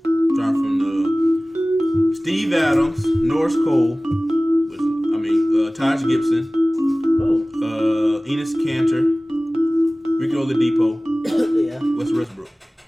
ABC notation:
X:1
M:7/8
L:1/8
Q:1/4=120
K:Dlyd
V:1 name="Vibraphone"
E C C D E2 F | E2 D E2 E D | E2 D E2 D E | E2 C E2 E C |
E2 D E2 D E | E2 D E2 E D | E2 D E2 D E |]